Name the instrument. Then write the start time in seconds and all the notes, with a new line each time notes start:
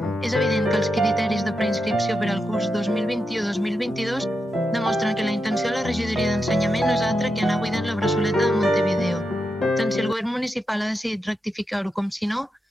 grand piano
0.03 G2
0.35 D3 A4 C5
0.66 G3 A#4 D5
0.97 D4 D5 F5
1.29 A#3
1.58 G3 C5 E5
1.91 A#2 D5 F5
2.23 F3
2.53 D4 C5 E5
2.87 F4 A#4 D5
3.20 D4
3.55 F4
3.87 C3
4.19 G3 A#4 D5
4.53 E3 C5 E5
4.86 G4 E5 G5
5.21 C4
5.51 G4 D5 F5
5.84 E2
6.16 B2 B4 D#5
6.48 E3 C#5 E5
6.79 B3 E5 G#5
7.11 G#3
7.42 E3 D#5 F#5
7.73 G2
8.02 D3 F4 A4
8.34 G3 G4 A#4
8.63 D4 A#4 D5
8.98 A#3
9.31 G3
9.61 C3 G4 C5
9.94 G3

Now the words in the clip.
és evident que els criteris de preinscripció per al curs 2021-2022 demostren que la intenció de la regidoria d'ensenyament no és altra que anar buidant la bressoleta de Montevideo. Tant si el govern municipal ha decidit rectificar-ho com si no,